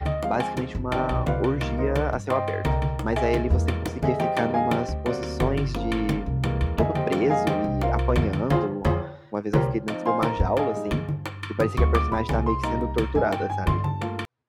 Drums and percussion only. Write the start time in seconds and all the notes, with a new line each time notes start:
0.05 high bongo, high conga, high timbale
0.23 high bongo
0.40 high bongo, high conga, high timbale
0.57 high bongo, high conga, high timbale, low timbale
0.75 high conga
0.92 high bongo, high conga, low conga, high timbale
1.09 high bongo, high conga, low conga, high timbale
1.26 high bongo, low bongo, high conga, low timbale
1.44 high bongo, high timbale
1.61 high bongo, high conga, high timbale
1.78 high conga
1.95 high bongo, high conga, high timbale, low timbale
2.13 high bongo, high conga
2.30 high bongo, high conga, high timbale
2.47 high bongo, high conga, high timbale
2.65 high bongo, low bongo, high conga, high timbale, low timbale
2.82 high bongo, high conga, high timbale
2.99 high bongo, high conga
3.16 high bongo, high conga, high timbale
3.34 high bongo, high conga, high timbale, low timbale
3.51 high conga
3.68 high bongo, high conga, low conga, high timbale
3.85 high bongo, high conga, low conga, high timbale
4.02 low bongo, high conga, low timbale
4.20 low bongo, high timbale
4.37 high bongo, high conga, high timbale
4.54 high conga
4.71 high bongo, high conga, high timbale, low timbale
4.89 high bongo, high conga
5.06 high bongo, high conga, high timbale
5.23 high bongo, high conga, high timbale
5.40 high bongo, low bongo, high conga, high timbale, low timbale
5.57 high bongo, high conga, high timbale
5.75 high bongo
5.92 high bongo, high conga, high timbale
6.09 high bongo, high conga, high timbale, low timbale
6.27 high conga
6.44 high bongo, high conga, low conga, high timbale
6.61 high bongo, high conga, high timbale
6.78 high bongo, low bongo, high conga, low timbale
6.95 high bongo, high conga, high timbale
7.12 high bongo, high conga, high timbale
7.30 high conga
7.47 high bongo, high conga, high timbale, low timbale
7.64 high bongo, high conga
7.82 high bongo, high conga, high timbale
7.99 high bongo, high conga, high timbale
8.16 high bongo, low bongo, high conga, high timbale, low timbale
8.33 high bongo, high conga, high timbale
8.50 low bongo, high conga, high timbale
8.85 low bongo, high conga, high timbale
9.53 low bongo, high conga, high timbale
9.88 high bongo, high conga, high timbale
10.05 high bongo, high conga
10.22 high bongo, high conga, high timbale
10.40 high conga
10.57 high bongo, high conga, high timbale
10.74 high bongo, high conga
10.91 high bongo, low bongo, high conga, high timbale
11.08 high bongo, high conga
11.26 high bongo, high conga, high timbale
11.43 high bongo, high conga, high timbale
11.60 high bongo, high conga
11.77 high bongo, high conga, high timbale
11.95 high bongo, high conga, low conga, high timbale
12.12 high bongo, high conga, low conga
12.29 high bongo, low bongo, high conga, high timbale, low timbale
12.46 high conga
12.63 high bongo, high conga, high timbale
12.81 high bongo, high conga
12.98 high bongo, high conga, high timbale
13.16 high conga
13.32 high bongo, high conga, high timbale
13.50 high bongo, high conga
13.67 high bongo, low bongo, high conga, high timbale, low timbale
13.84 high bongo, high conga
14.01 high bongo, high conga, high timbale
14.19 high bongo, high conga, high timbale